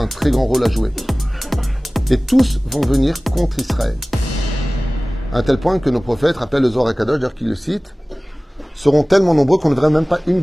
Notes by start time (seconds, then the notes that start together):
0.11 closed hi-hat
0.22 kick, closed hi-hat
0.33 closed hi-hat
0.55 closed hi-hat
0.65 kick, closed hi-hat
0.76 closed hi-hat
0.98 closed hi-hat
1.09 kick, closed hi-hat
1.20 closed hi-hat
1.42 closed hi-hat
1.52 kick, closed hi-hat
1.63 closed hi-hat
1.85 closed hi-hat
1.96 kick, closed hi-hat
2.07 closed hi-hat
2.29 closed hi-hat
2.39 kick, closed hi-hat
2.50 closed hi-hat
2.72 closed hi-hat
2.83 kick, closed hi-hat
2.94 closed hi-hat
3.15 closed hi-hat
3.26 kick, closed hi-hat
3.37 closed hi-hat
3.59 closed hi-hat
3.70 kick, closed hi-hat
3.81 closed hi-hat
4.02 closed hi-hat
4.13 kick, crash, impact